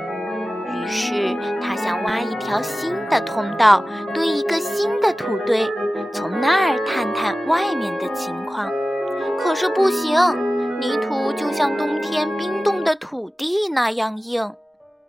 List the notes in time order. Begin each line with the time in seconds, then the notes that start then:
0.07 F#2 F#3 E4 E5 G#5
0.26 A3 F#4 C#5
0.45 F#3 E4 E5 A5
0.64 B2 B3 D#4 A4 G#5
0.83 A3 F#4 B4
1.00 B3 D#4 A4 F#5
1.19 E2 B3 E4 G#4 G#5
1.38 G#3 G#4 B4
1.56 B3 E4 G#4 B5
1.75 F#2 A3 C#4 F#4 A5
1.94 F#3 A3 A4 G#5
2.12 A3 C#4 F#4 G#5
2.30 G#2 C3 C4 F#4 F#5
2.50 D#3 D#4 G#4
2.60 E5
2.69 C3 C4 F#4 D#5
2.89 C#3 G#3 C#4 E4 C#5
3.08 E3 E4 G#4
3.28 G#3 C#4 E4
3.48 E3 E4 G#4
3.67 F#3 C#4 E4
3.86 G#3 E4 G#4
4.06 C#3 G#3 G#4 C#5 E5
4.26 C#3 G#3 C#5 E5
4.44 C#3 G#3 F#4 C#5 E5
4.64 C#3 G#3 G#4 C#5 E5
4.83 C#3 G#3 C#5 E5
5.01 C#3 G#3 A4 C#5 E5
5.20 B2 G#3 B4 D#5 G#5
5.39 B2 G#3 G#4 D#5 G#5
5.57 B2 G#3 A4 D#5 G#5
5.75 B2 G#3 G#4 D#5 G#5
5.94 B2 G#3 E4 D#5 G#5
6.13 B2 G#3 D#4 D#5 G#5
6.32 A2 C#4 B4 C#5 F#5
6.60 E5
6.70 A4
6.88 A#2 D#4 G4 C#5 D#5
7.26 F4
7.46 G#2 C#4 E4 C#5 G#5
8.04 G#2 C4 D#5 G#5
8.63 C#3 C#4 G#4 E5 G#5
9.01 F#4
9.20 F#2 C#4 G#4 C#5 A5
9.39 B4
9.58 A4
9.77 B2 B3 G#4 D#5 B5
9.95 E4
10.14 F#4
10.32 E2 B3 G#4 E5 G#5
10.70 B4
10.88 F#2 A3 A4 D#5 F#5
11.16 G#4 C#5
11.26 F#4
11.45 G#3 D#4 C5 G#5
11.74 C#4
11.84 D#4
12.04 E2 G#3 E4 C#5 G#5